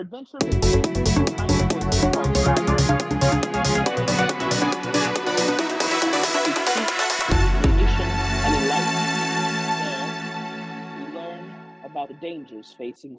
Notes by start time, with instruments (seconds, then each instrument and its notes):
0.41 string section C#3 F#3 A3 E4, supersaw synth C#4 F#4 A4 C#5, synth pluck E4, kick, closed hi-hat, riser
0.51 analog synth bass F#1, synth pluck F#4, supersaw synth F#4, closed hi-hat
0.62 analog synth bass F#1, string section C#3 F#3 A3 E4, supersaw synth F#4, synth pluck A4, open hi-hat
0.73 analog synth bass F#1, supersaw synth C#4 F#4 A4 C#5, synth pluck C#5, closed hi-hat
0.84 string section C#3 F#3 A3 E4, synth pluck E4, supersaw synth F#4, kick, closed hi-hat
0.94 analog synth bass F#1, supersaw synth B3 E4 F#4 B4, synth pluck F#4, closed hi-hat
1.05 analog synth bass F#1, string section C#3 F#3 A3 E4, supersaw synth F#4, synth pluck A4, open hi-hat
1.16 analog synth bass F#1, supersaw synth C#4 F#4 A4 C#5, synth pluck C#5, closed hi-hat, high conga
1.27 string section C#3 F#3 A3 E4, synth pluck E4, supersaw synth F#4, kick, closed hi-hat
1.38 analog synth bass F#1, supersaw synth F#4, synth pluck F#4, closed hi-hat
1.49 analog synth bass F#1, string section C#3 F#3 A3 E4, supersaw synth C#4 F#4 A4 C#5, synth pluck A4, open hi-hat, high conga
1.59 analog synth bass F#1, supersaw synth F#4, synth pluck C#5, closed hi-hat
1.70 string section C#3 F#3 A3 E4, synth pluck E4, supersaw synth F#4, kick, closed hi-hat
1.81 analog synth bass F#1, synth pluck F#4, supersaw synth F#4 A4 C#5 F#5, closed hi-hat
1.92 analog synth bass F#1, string section C#3 F#3 A3 E4, supersaw synth F#4, synth pluck A4, open hi-hat
2.03 analog synth bass F#1, supersaw synth F#4, synth pluck C#5, closed hi-hat, high conga
2.13 string section C#3 F3 G#3 F4, synth pluck F4, supersaw synth F4 G#4 C#5 F5, kick, closed hi-hat
2.24 analog synth bass C#2, synth pluck G#4, supersaw synth G#4, closed hi-hat
2.35 analog synth bass C#2, string section C#3 F3 G#3 F4, supersaw synth G#4, synth pluck C#5, kick, open hi-hat
2.46 analog synth bass C#2, supersaw synth F4 G#4 C#5 F5, synth pluck F5, closed hi-hat
2.56 string section C#3 F3 G#3 F4, synth pluck F4, supersaw synth G#4, kick, closed hi-hat
2.67 analog synth bass C#2, supersaw synth D4 F4 G#4 D5, synth pluck G#4, closed hi-hat
2.78 analog synth bass C#2, string section C#3 F3 G#3 F4, supersaw synth G#4, synth pluck C#5, open hi-hat
2.89 analog synth bass C#2, supersaw synth F4 G#4 C#5 F5, synth pluck F5, closed hi-hat, high conga
3.00 string section C#3 F3 G#3 F4, synth pluck F4, supersaw synth G#4, kick, closed hi-hat
3.10 analog synth bass C#2, synth pluck G#4, supersaw synth G#4, closed hi-hat, high conga
3.21 analog synth bass C#2, string section C#3 F3 G#3 F4, supersaw synth F4 G#4 C#5 F5, synth pluck C#5, open hi-hat
3.32 analog synth bass C#2, supersaw synth G#4, synth pluck F5, closed hi-hat, high conga
3.43 string section C#3 F3 G#3 F4, synth pluck F4, supersaw synth G#4, kick, closed hi-hat
3.54 analog synth bass C#2, synth pluck G#4, supersaw synth G#4 C#5 F5 G#5, closed hi-hat
3.64 analog synth bass C#2, string section C#3 F3 G#3 F4, supersaw synth G#4, synth pluck C#5, open hi-hat
3.75 analog synth bass C#2, supersaw synth G#4, synth pluck F5, closed hi-hat
3.86 string section D3 F#3 B3 F#4, supersaw synth F#4 B4 D5 F#5, synth pluck F#4, kick, closed hi-hat
3.97 analog synth bass B1, synth pluck B4, supersaw synth B4, closed hi-hat
4.07 analog synth bass B1, string section D3 F#3 B3 F#4, supersaw synth B4, synth pluck D5, open hi-hat
4.18 analog synth bass B1, supersaw synth F#4 B4 D5 F#5, synth pluck F#5, closed hi-hat
4.29 string section D3 F#3 B3 F#4, synth pluck F#4, supersaw synth B4, kick, closed hi-hat
4.40 analog synth bass B1, supersaw synth E4 F#4 B4 E5, synth pluck B4, closed hi-hat
4.51 analog synth bass B1, string section D3 F#3 B3 F#4, supersaw synth B4, synth pluck D5, open hi-hat
4.61 analog synth bass B1, supersaw synth G#4 B4 D5 G#5, synth pluck F#5, high conga
4.72 string section D3 F#3 B3 F#4, synth pluck F#4, supersaw synth B4, kick, closed hi-hat
4.83 analog synth bass B1, supersaw synth B4, synth pluck B4, closed hi-hat
4.94 analog synth bass B1, string section D3 F#3 B3 F#4, supersaw synth G#4 B4 D5 G#5, synth pluck D5, open hi-hat, high conga
5.05 analog synth bass B1, supersaw synth B4, synth pluck F#5, closed hi-hat
5.15 string section D3 F#3 B3 F#4, synth pluck F#4, supersaw synth B4, kick, closed hi-hat
5.26 analog synth bass B1, supersaw synth B4 D5 F#5 B5, synth pluck B4, closed hi-hat
5.37 analog synth bass B1, string section D3 F#3 B3 F#4, supersaw synth B4, synth pluck D5, open hi-hat
5.48 analog synth bass B1, supersaw synth B4, synth pluck F#5, closed hi-hat, high conga
5.58 string section E3 F#3 B3 F#4, supersaw synth E4 F#4 B4 E5, synth pluck E4, kick, closed hi-hat
5.69 analog synth bass E1, supersaw synth E4, synth pluck F#4, closed hi-hat
5.80 analog synth bass E1, string section E3 F#3 B3 F#4, supersaw synth E4, synth pluck B4, kick, open hi-hat
5.91 analog synth bass E1, supersaw synth E4 F#4 B4 E5, synth pluck E5, closed hi-hat
6.02 string section E3 F#3 B3 F#4, synth pluck E4, supersaw synth E4, kick, closed hi-hat
6.13 analog synth bass E1, supersaw synth D4 F#4 B4 D5, synth pluck F#4, closed hi-hat
6.23 analog synth bass E1, string section E3 F#3 B3 F#4, supersaw synth E4, synth pluck B4, kick, open hi-hat
6.34 analog synth bass E1, supersaw synth E4 F#4 B4 E5, synth pluck E5, closed hi-hat, high conga
6.45 string section E3 F#3 B3 F#4, supersaw synth E4, synth pluck E4, kick, closed hi-hat
6.56 analog synth bass E1, supersaw synth E4, synth pluck F#4, kick, closed hi-hat, high conga
6.67 analog synth bass E1, string section E3 F#3 B3 F#4, supersaw synth F#4 B4 F#5, synth pluck B4, kick, open hi-hat
6.77 analog synth bass E1, supersaw synth E4, synth pluck E5, kick, closed hi-hat, high conga
6.88 string section E3 F#3 B3 F#4, synth pluck E4, supersaw synth E4, kick, closed hi-hat
6.99 analog synth bass F#1, synth pluck F#4, supersaw synth A4 E5 F#5 A5, kick, closed hi-hat
7.10 analog synth bass D1, string section E3 F#3 B3 F#4, supersaw synth E4, synth pluck B4, kick, open hi-hat
7.21 analog synth bass E1, supersaw synth E4, synth pluck E5, kick, closed hi-hat
7.31 analog synth bass F#1, string section E3 A3 C#4 F#4, synth pluck E4, supersaw synth A5, kick
7.64 analog synth bass F#1, synth pluck E4, supersaw synth A5, kick